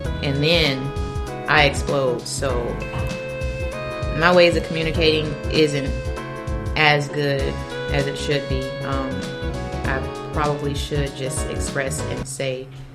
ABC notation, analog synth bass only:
X:1
M:4/4
L:1/16
Q:"Swing 16ths" 1/4=98
K:C#m
V:1 name="Analog synth bass" clef=bass
E,,3 D,, z F,, F,, z3 E,,2 z E, z F,,, | G,,,3 F,,, z B,,, B,,, z3 G,,,2 z G,, z F,,, | G,,,3 F,,, z B,,, B,,, z3 G,,,2 z4 | C,,2 z B,,, z C,, z C,, C, C, z F,, z E,, B,,, C,, |
D,,2 z C,, z D,, z D,, z D, z F,, z D,, G,,, A,,, |]